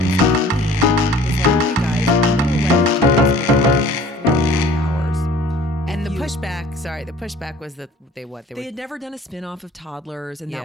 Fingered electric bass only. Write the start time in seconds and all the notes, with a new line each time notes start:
Already playing: F#2
0.20 A#1
0.52 G#1
1.14 B1
1.46 D#2
1.77 A#1
2.40 D2
2.71 F2
3.02 C#2
3.18 C#2
3.49 C#2
3.65 C#2
4.27 D#2